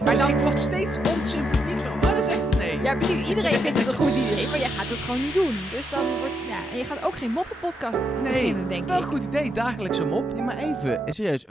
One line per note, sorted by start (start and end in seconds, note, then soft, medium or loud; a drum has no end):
0.00 0.29 B4 medium
0.00 0.28 E5 medium
0.06 0.76 D2 loud
0.06 1.50 D3 medium
0.06 1.93 D4 medium
0.06 1.93 F#4 medium
0.06 1.94 C#5 medium
0.06 closed hi-hat medium
0.56 closed hi-hat medium
0.80 2.48 D2 medium
1.05 snare loud
1.05 closed hi-hat medium
1.54 kick medium
1.54 closed hi-hat medium
1.79 closed hi-hat soft
2.02 3.89 D4 medium
2.02 3.90 F#4 medium
2.02 3.90 A4 medium
2.02 kick medium
2.02 closed hi-hat medium
2.29 snare soft
2.52 3.47 D2 medium
2.52 kick medium
2.52 closed hi-hat medium
3.02 snare medium
3.50 3.96 C#2 medium
3.50 snare medium
3.75 snare medium
3.99 7.89 D2 medium
3.99 7.89 D3 medium
3.99 5.86 E4 medium
3.99 5.87 F#4 medium
3.99 5.87 D5 medium
3.99 downlifter soft
5.96 7.83 E4 medium
5.96 7.83 F#4 medium
5.96 7.84 D5 medium
7.93 11.13 C#2 medium
7.93 11.13 C#3 medium
7.93 9.80 C#4 medium
7.93 9.80 G4 medium
7.93 9.81 A4 medium
9.89 11.13 C#4 medium
9.89 11.13 G4 medium
9.89 11.13 A4 medium
10.39 10.62 G5 soft
10.64 10.87 F#5 soft
10.88 11.11 E5 medium